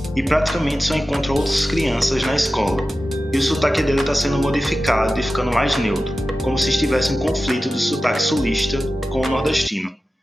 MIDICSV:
0, 0, Header, 1, 6, 480
1, 0, Start_track
1, 0, Key_signature, -2, "minor"
1, 0, Tempo, 437956
1, 1493, Time_signature, 4, 2, 24, 8
1, 10604, End_track
2, 0, Start_track
2, 0, Title_t, "Ambient pad"
2, 0, Program_c, 0, 92
2, 1493, Note_on_c, 0, 70, 76
2, 1494, Note_on_c, 0, 65, 80
2, 1495, Note_on_c, 0, 74, 75
2, 1495, Note_on_c, 0, 79, 90
2, 9130, Note_off_c, 0, 74, 0
2, 9175, Note_on_c, 0, 74, 75
2, 10604, Note_off_c, 0, 65, 0
2, 10604, Note_off_c, 0, 70, 0
2, 10604, Note_off_c, 0, 74, 0
2, 10604, Note_off_c, 0, 79, 0
2, 10604, End_track
3, 0, Start_track
3, 0, Title_t, "Vibraphone"
3, 0, Program_c, 1, 11
3, 1491, Note_on_c, 1, 67, 103
3, 2408, Note_off_c, 1, 67, 0
3, 2450, Note_on_c, 1, 69, 84
3, 2665, Note_off_c, 1, 69, 0
3, 2694, Note_on_c, 1, 67, 93
3, 3370, Note_off_c, 1, 67, 0
3, 3413, Note_on_c, 1, 67, 111
3, 4329, Note_off_c, 1, 67, 0
3, 4614, Note_on_c, 1, 65, 85
3, 4828, Note_off_c, 1, 65, 0
3, 4854, Note_on_c, 1, 67, 89
3, 5067, Note_off_c, 1, 67, 0
3, 5094, Note_on_c, 1, 70, 80
3, 5308, Note_off_c, 1, 70, 0
3, 5335, Note_on_c, 1, 67, 100
3, 6250, Note_off_c, 1, 67, 0
3, 6294, Note_on_c, 1, 69, 88
3, 6508, Note_off_c, 1, 69, 0
3, 6531, Note_on_c, 1, 67, 88
3, 7208, Note_off_c, 1, 67, 0
3, 7253, Note_on_c, 1, 67, 102
3, 8169, Note_off_c, 1, 67, 0
3, 8452, Note_on_c, 1, 65, 92
3, 8667, Note_off_c, 1, 65, 0
3, 8689, Note_on_c, 1, 67, 89
3, 8905, Note_off_c, 1, 67, 0
3, 8931, Note_on_c, 1, 70, 86
3, 9146, Note_off_c, 1, 70, 0
3, 9171, Note_on_c, 1, 67, 103
3, 10088, Note_off_c, 1, 67, 0
3, 10130, Note_on_c, 1, 69, 84
3, 10345, Note_off_c, 1, 69, 0
3, 10371, Note_on_c, 1, 67, 92
3, 10604, Note_off_c, 1, 67, 0
3, 10604, End_track
4, 0, Start_track
4, 0, Title_t, "Tine electric piano"
4, 0, Program_c, 2, 4
4, 0, Control_c, 2, 64, 127
4, 0, Note_on_c, 2, 43, 94
4, 0, Note_on_c, 2, 50, 89
4, 0, Note_on_c, 2, 53, 76
4, 0, Note_on_c, 2, 55, 88
4, 0, Note_on_c, 2, 58, 100
4, 52, Note_off_c, 2, 53, 0
4, 52, Note_on_c, 2, 53, 88
4, 293, Note_off_c, 2, 55, 0
4, 293, Note_on_c, 2, 55, 86
4, 531, Note_off_c, 2, 58, 0
4, 531, Note_on_c, 2, 58, 101
4, 760, Note_off_c, 2, 43, 0
4, 773, Note_on_c, 2, 43, 83
4, 1000, Note_off_c, 2, 50, 0
4, 1014, Note_on_c, 2, 50, 84
4, 1238, Note_off_c, 2, 53, 0
4, 1251, Note_on_c, 2, 53, 87
4, 1479, Note_off_c, 2, 43, 0
4, 1492, Note_off_c, 2, 53, 0
4, 1492, Note_off_c, 2, 58, 0
4, 1493, Note_off_c, 2, 50, 0
4, 1493, Note_off_c, 2, 55, 0
4, 1493, Note_on_c, 2, 43, 100
4, 1509, Control_c, 2, 64, 0
4, 1671, Control_c, 2, 64, 127
4, 1732, Note_on_c, 2, 50, 80
4, 1975, Note_on_c, 2, 53, 84
4, 2212, Note_on_c, 2, 55, 91
4, 2455, Note_on_c, 2, 58, 97
4, 2680, Note_off_c, 2, 43, 0
4, 2693, Note_on_c, 2, 43, 78
4, 2918, Note_off_c, 2, 50, 0
4, 2931, Note_on_c, 2, 50, 93
4, 3159, Note_off_c, 2, 53, 0
4, 3172, Note_on_c, 2, 53, 80
4, 3397, Note_off_c, 2, 43, 0
4, 3410, Note_on_c, 2, 43, 99
4, 3412, Note_off_c, 2, 55, 0
4, 3640, Note_off_c, 2, 50, 0
4, 3653, Note_on_c, 2, 50, 88
4, 3654, Note_off_c, 2, 58, 0
4, 3880, Note_off_c, 2, 53, 0
4, 3893, Note_on_c, 2, 53, 85
4, 4133, Note_on_c, 2, 55, 88
4, 4374, Note_on_c, 2, 58, 99
4, 4601, Note_off_c, 2, 43, 0
4, 4614, Note_on_c, 2, 43, 82
4, 4837, Note_off_c, 2, 50, 0
4, 4850, Note_on_c, 2, 50, 84
4, 5077, Note_off_c, 2, 53, 0
4, 5090, Note_on_c, 2, 53, 87
4, 5319, Note_off_c, 2, 43, 0
4, 5331, Note_off_c, 2, 50, 0
4, 5331, Note_off_c, 2, 53, 0
4, 5332, Note_on_c, 2, 43, 92
4, 5333, Note_off_c, 2, 55, 0
4, 5333, Note_off_c, 2, 58, 0
4, 5348, Control_c, 2, 64, 0
4, 5564, Control_c, 2, 64, 127
4, 5574, Note_on_c, 2, 50, 89
4, 5813, Note_on_c, 2, 53, 84
4, 6053, Note_on_c, 2, 55, 91
4, 6292, Note_on_c, 2, 58, 103
4, 6520, Note_off_c, 2, 43, 0
4, 6533, Note_on_c, 2, 43, 77
4, 6759, Note_off_c, 2, 50, 0
4, 6772, Note_on_c, 2, 50, 92
4, 6999, Note_off_c, 2, 53, 0
4, 7012, Note_on_c, 2, 53, 82
4, 7238, Note_off_c, 2, 43, 0
4, 7251, Note_on_c, 2, 43, 97
4, 7253, Note_off_c, 2, 55, 0
4, 7480, Note_off_c, 2, 50, 0
4, 7492, Note_off_c, 2, 58, 0
4, 7494, Note_on_c, 2, 50, 91
4, 7718, Note_off_c, 2, 53, 0
4, 7731, Note_on_c, 2, 53, 93
4, 7972, Note_on_c, 2, 55, 92
4, 8210, Note_on_c, 2, 58, 102
4, 8438, Note_off_c, 2, 43, 0
4, 8451, Note_on_c, 2, 43, 86
4, 8679, Note_off_c, 2, 50, 0
4, 8692, Note_on_c, 2, 50, 85
4, 8918, Note_off_c, 2, 53, 0
4, 8931, Note_on_c, 2, 53, 85
4, 9159, Note_off_c, 2, 43, 0
4, 9171, Note_off_c, 2, 58, 0
4, 9172, Note_off_c, 2, 50, 0
4, 9172, Note_off_c, 2, 53, 0
4, 9172, Note_off_c, 2, 55, 0
4, 9173, Note_on_c, 2, 43, 98
4, 9188, Control_c, 2, 64, 0
4, 9348, Control_c, 2, 64, 127
4, 9413, Note_on_c, 2, 50, 81
4, 9656, Note_on_c, 2, 53, 84
4, 9891, Note_on_c, 2, 55, 88
4, 10134, Note_on_c, 2, 58, 97
4, 10359, Note_off_c, 2, 43, 0
4, 10372, Note_on_c, 2, 43, 80
4, 10599, Note_off_c, 2, 50, 0
4, 10604, Note_off_c, 2, 43, 0
4, 10604, Note_off_c, 2, 53, 0
4, 10604, Note_off_c, 2, 55, 0
4, 10604, Note_off_c, 2, 58, 0
4, 10604, End_track
5, 0, Start_track
5, 0, Title_t, "808-style bass"
5, 0, Program_c, 3, 38
5, 0, Note_on_c, 3, 34, 107
5, 254, Note_off_c, 3, 34, 0
5, 292, Note_on_c, 3, 31, 105
5, 1214, Note_off_c, 3, 31, 0
5, 1253, Note_on_c, 3, 31, 103
5, 1483, Note_off_c, 3, 31, 0
5, 1493, Note_on_c, 3, 31, 108
5, 2454, Note_on_c, 3, 33, 101
5, 2470, Note_off_c, 3, 31, 0
5, 2909, Note_off_c, 3, 33, 0
5, 2933, Note_on_c, 3, 31, 111
5, 3163, Note_off_c, 3, 31, 0
5, 3173, Note_on_c, 3, 38, 106
5, 4094, Note_off_c, 3, 38, 0
5, 4133, Note_on_c, 3, 31, 111
5, 5054, Note_off_c, 3, 31, 0
5, 5093, Note_on_c, 3, 31, 110
5, 5323, Note_off_c, 3, 31, 0
5, 5332, Note_on_c, 3, 31, 117
5, 6729, Note_off_c, 3, 31, 0
5, 6772, Note_on_c, 3, 29, 112
5, 7003, Note_off_c, 3, 29, 0
5, 7013, Note_on_c, 3, 34, 108
5, 7934, Note_off_c, 3, 34, 0
5, 7972, Note_on_c, 3, 31, 104
5, 8203, Note_off_c, 3, 31, 0
5, 9172, Note_on_c, 3, 31, 110
5, 10133, Note_on_c, 3, 33, 97
5, 10149, Note_off_c, 3, 31, 0
5, 10589, Note_off_c, 3, 33, 0
5, 10604, End_track
6, 0, Start_track
6, 0, Title_t, "Drums"
6, 49, Note_on_c, 9, 42, 74
6, 159, Note_off_c, 9, 42, 0
6, 295, Note_on_c, 9, 42, 69
6, 405, Note_off_c, 9, 42, 0
6, 532, Note_on_c, 9, 39, 123
6, 534, Note_on_c, 9, 42, 86
6, 641, Note_off_c, 9, 39, 0
6, 643, Note_off_c, 9, 42, 0
6, 771, Note_on_c, 9, 42, 79
6, 881, Note_off_c, 9, 42, 0
6, 1011, Note_on_c, 9, 42, 73
6, 1120, Note_off_c, 9, 42, 0
6, 1252, Note_on_c, 9, 39, 69
6, 1253, Note_on_c, 9, 42, 72
6, 1361, Note_off_c, 9, 39, 0
6, 1363, Note_off_c, 9, 42, 0
6, 1492, Note_on_c, 9, 42, 82
6, 1492, Note_on_c, 9, 49, 103
6, 1602, Note_off_c, 9, 42, 0
6, 1602, Note_off_c, 9, 49, 0
6, 1734, Note_on_c, 9, 42, 80
6, 1843, Note_off_c, 9, 42, 0
6, 1969, Note_on_c, 9, 42, 75
6, 2079, Note_off_c, 9, 42, 0
6, 2212, Note_on_c, 9, 37, 70
6, 2215, Note_on_c, 9, 42, 69
6, 2322, Note_off_c, 9, 37, 0
6, 2325, Note_off_c, 9, 42, 0
6, 2452, Note_on_c, 9, 39, 127
6, 2454, Note_on_c, 9, 42, 93
6, 2562, Note_off_c, 9, 39, 0
6, 2564, Note_off_c, 9, 42, 0
6, 2692, Note_on_c, 9, 42, 80
6, 2801, Note_off_c, 9, 42, 0
6, 2932, Note_on_c, 9, 42, 74
6, 3042, Note_off_c, 9, 42, 0
6, 3053, Note_on_c, 9, 37, 94
6, 3163, Note_off_c, 9, 37, 0
6, 3173, Note_on_c, 9, 42, 79
6, 3282, Note_off_c, 9, 42, 0
6, 3413, Note_on_c, 9, 42, 85
6, 3522, Note_off_c, 9, 42, 0
6, 3655, Note_on_c, 9, 46, 82
6, 3764, Note_off_c, 9, 46, 0
6, 3890, Note_on_c, 9, 42, 77
6, 3999, Note_off_c, 9, 42, 0
6, 4133, Note_on_c, 9, 37, 69
6, 4136, Note_on_c, 9, 42, 69
6, 4242, Note_off_c, 9, 37, 0
6, 4245, Note_off_c, 9, 42, 0
6, 4372, Note_on_c, 9, 39, 122
6, 4374, Note_on_c, 9, 42, 94
6, 4482, Note_off_c, 9, 39, 0
6, 4484, Note_off_c, 9, 42, 0
6, 4612, Note_on_c, 9, 42, 80
6, 4722, Note_off_c, 9, 42, 0
6, 4851, Note_on_c, 9, 42, 73
6, 4960, Note_off_c, 9, 42, 0
6, 4974, Note_on_c, 9, 37, 95
6, 5083, Note_off_c, 9, 37, 0
6, 5093, Note_on_c, 9, 39, 74
6, 5094, Note_on_c, 9, 42, 78
6, 5202, Note_off_c, 9, 39, 0
6, 5204, Note_off_c, 9, 42, 0
6, 5332, Note_on_c, 9, 42, 85
6, 5442, Note_off_c, 9, 42, 0
6, 5574, Note_on_c, 9, 42, 81
6, 5684, Note_off_c, 9, 42, 0
6, 5809, Note_on_c, 9, 42, 79
6, 5919, Note_off_c, 9, 42, 0
6, 6052, Note_on_c, 9, 37, 68
6, 6055, Note_on_c, 9, 42, 70
6, 6162, Note_off_c, 9, 37, 0
6, 6165, Note_off_c, 9, 42, 0
6, 6293, Note_on_c, 9, 39, 126
6, 6295, Note_on_c, 9, 42, 91
6, 6402, Note_off_c, 9, 39, 0
6, 6404, Note_off_c, 9, 42, 0
6, 6531, Note_on_c, 9, 42, 81
6, 6641, Note_off_c, 9, 42, 0
6, 6771, Note_on_c, 9, 42, 73
6, 6880, Note_off_c, 9, 42, 0
6, 6894, Note_on_c, 9, 37, 98
6, 7003, Note_off_c, 9, 37, 0
6, 7013, Note_on_c, 9, 42, 75
6, 7123, Note_off_c, 9, 42, 0
6, 7253, Note_on_c, 9, 42, 85
6, 7362, Note_off_c, 9, 42, 0
6, 7493, Note_on_c, 9, 46, 79
6, 7603, Note_off_c, 9, 46, 0
6, 7729, Note_on_c, 9, 42, 76
6, 7838, Note_off_c, 9, 42, 0
6, 7972, Note_on_c, 9, 37, 67
6, 7975, Note_on_c, 9, 42, 72
6, 8082, Note_off_c, 9, 37, 0
6, 8085, Note_off_c, 9, 42, 0
6, 8212, Note_on_c, 9, 39, 127
6, 8214, Note_on_c, 9, 42, 91
6, 8322, Note_off_c, 9, 39, 0
6, 8324, Note_off_c, 9, 42, 0
6, 8451, Note_on_c, 9, 42, 79
6, 8561, Note_off_c, 9, 42, 0
6, 8691, Note_on_c, 9, 42, 76
6, 8800, Note_off_c, 9, 42, 0
6, 8813, Note_on_c, 9, 37, 96
6, 8923, Note_off_c, 9, 37, 0
6, 8932, Note_on_c, 9, 39, 74
6, 8933, Note_on_c, 9, 42, 77
6, 9041, Note_off_c, 9, 39, 0
6, 9043, Note_off_c, 9, 42, 0
6, 9173, Note_on_c, 9, 42, 83
6, 9282, Note_off_c, 9, 42, 0
6, 9414, Note_on_c, 9, 42, 80
6, 9524, Note_off_c, 9, 42, 0
6, 9650, Note_on_c, 9, 42, 75
6, 9760, Note_off_c, 9, 42, 0
6, 9893, Note_on_c, 9, 37, 68
6, 9896, Note_on_c, 9, 42, 69
6, 10003, Note_off_c, 9, 37, 0
6, 10006, Note_off_c, 9, 42, 0
6, 10133, Note_on_c, 9, 39, 125
6, 10135, Note_on_c, 9, 42, 91
6, 10242, Note_off_c, 9, 39, 0
6, 10245, Note_off_c, 9, 42, 0
6, 10372, Note_on_c, 9, 42, 78
6, 10482, Note_off_c, 9, 42, 0
6, 10604, End_track
0, 0, End_of_file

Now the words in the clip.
E praticamente só encontra outras crianças na escola. E o sotaque dele está sendo modificado e ficando mais neutro, como se estivesse um conflito do sotaque sulista com o nordestino.